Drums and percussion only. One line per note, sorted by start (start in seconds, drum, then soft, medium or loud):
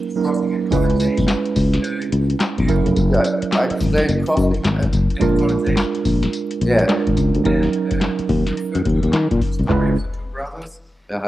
0.72 kick loud
0.72 closed hi-hat medium
0.72 tambourine medium
0.90 closed hi-hat medium
1.00 closed hi-hat medium
1.00 tambourine medium
1.18 kick medium
1.18 closed hi-hat medium
1.28 snare loud
1.28 clap loud
1.28 closed hi-hat medium
1.28 tambourine medium
1.46 closed hi-hat soft
1.56 kick medium
1.56 open hi-hat medium
1.56 tambourine medium
1.74 snare medium
1.74 closed hi-hat medium
1.84 closed hi-hat medium
1.84 tambourine medium
2.02 closed hi-hat soft
2.13 closed hi-hat medium
2.30 closed hi-hat soft
2.40 snare loud
2.40 clap medium
2.40 closed hi-hat medium
2.40 tambourine medium
2.58 kick medium
2.58 closed hi-hat medium
2.68 kick loud
2.68 closed hi-hat medium
2.68 tambourine medium
2.86 closed hi-hat medium
2.96 kick loud
2.96 closed hi-hat medium
2.96 tambourine medium
3.14 closed hi-hat medium
3.24 closed hi-hat medium
3.24 tambourine medium
3.42 closed hi-hat medium
3.52 snare loud
3.52 clap loud
3.52 closed hi-hat medium
3.52 tambourine loud
3.70 closed hi-hat medium
3.80 kick medium
3.80 open hi-hat medium
3.80 tambourine medium
3.98 snare medium
3.98 closed hi-hat medium
4.09 closed hi-hat medium
4.09 tambourine medium
4.26 closed hi-hat soft
4.37 kick loud
4.37 closed hi-hat medium
4.54 closed hi-hat soft
4.64 snare loud
4.64 clap loud
4.64 closed hi-hat medium
4.64 tambourine medium
4.82 kick loud
4.82 closed hi-hat medium
4.92 kick loud
4.92 closed hi-hat medium
4.92 tambourine medium
5.10 closed hi-hat medium
5.21 kick loud
5.21 closed hi-hat medium
5.21 tambourine medium
5.39 closed hi-hat medium
5.49 closed hi-hat medium
5.49 tambourine medium
5.66 kick medium
5.66 closed hi-hat medium
5.77 snare loud
5.77 clap medium
5.77 closed hi-hat medium
5.77 tambourine medium
5.95 closed hi-hat medium
6.05 kick loud
6.05 open hi-hat medium
6.05 tambourine medium
6.23 snare medium
6.23 closed hi-hat medium
6.33 closed hi-hat medium
6.33 tambourine medium
6.51 closed hi-hat soft
6.61 closed hi-hat medium
6.79 closed hi-hat soft
6.89 snare loud
6.89 clap loud
6.89 closed hi-hat medium
6.89 tambourine medium
7.07 kick loud
7.07 closed hi-hat soft
7.17 kick loud
7.17 closed hi-hat medium
7.17 tambourine medium
7.35 closed hi-hat medium
7.45 kick loud
7.45 closed hi-hat medium
7.63 snare medium
7.63 closed hi-hat medium
7.73 closed hi-hat medium
7.91 kick medium
7.91 closed hi-hat medium
8.01 snare loud
8.01 clap loud
8.01 closed hi-hat medium
8.19 closed hi-hat medium
8.29 kick medium
8.29 open hi-hat medium
8.47 snare medium
8.47 closed hi-hat medium
8.57 closed hi-hat medium
8.75 closed hi-hat soft
8.85 kick loud
8.85 closed hi-hat medium
9.03 closed hi-hat soft
9.13 snare loud
9.13 clap medium
9.13 closed hi-hat medium
9.31 kick loud
9.31 closed hi-hat soft
9.41 kick loud
9.41 open hi-hat medium
9.59 closed hi-hat medium
9.69 kick loud
9.69 clap medium
9.69 floor tom loud